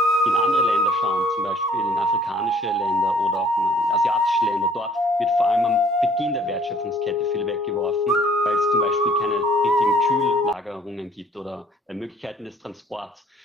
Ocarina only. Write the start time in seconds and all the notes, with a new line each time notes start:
Already playing: D#6
0.88 C#6
1.58 C#6
1.68 A#5
2.25 A#5
2.34 G#5
2.81 A#5
3.32 G#5 A#5
3.45 A#5
4.95 F5
8.08 D#6
8.15 F6
8.23 D#6
8.80 C#6
9.43 A#5
10.19 A#5
10.44 G#5